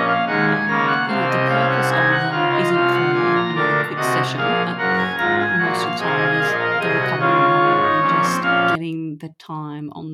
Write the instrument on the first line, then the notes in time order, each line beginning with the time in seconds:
pipe organ
Already playing: A#1 A#2 C#4
0.07 F5
0.27 D#2 D#3 G#3 F#5
0.47 G#5
0.67 C#2 C#3 A#3 A#5
0.87 F#5
1.08 C2 C3 C4 F5
1.29 D#5
1.49 C#4 F5
1.70 F#5
1.90 D#4 G#5
2.11 F#5
2.32 C#2 C#3 F4 F5
2.52 D#5
2.72 C2 C3 F5
2.94 F#5
3.14 A#1 A#2 G#5
3.35 A#5
3.55 D2 D3 A#4 D5
3.96 C2 C3 F#4 D#5
4.37 A#1 A#2 G#4 F5
4.78 F#1 F#2 A#4 F#5
4.98 G#5
5.18 G#1 G#2 F4 A#5
5.39 G#5
5.59 A#1 A#2 F#4 F#5
5.79 F5
5.99 C2 C3 G#4 D#5
6.07 F5
6.16 D#5
6.23 F5
6.31 D#5
6.39 A#1 A#2 F5
6.47 D#5
6.55 F5
6.60 A#4 D#5
6.71 F5
6.79 C2 C3 G#4 D#5
7.01 F#4
7.20 C#2 C#3 F4 C#5
7.61 G#1 G#2
7.82 D#4
8.02 A#1 A#2 C#4
8.21 C4
8.42 A#1 A#2 C#4 F5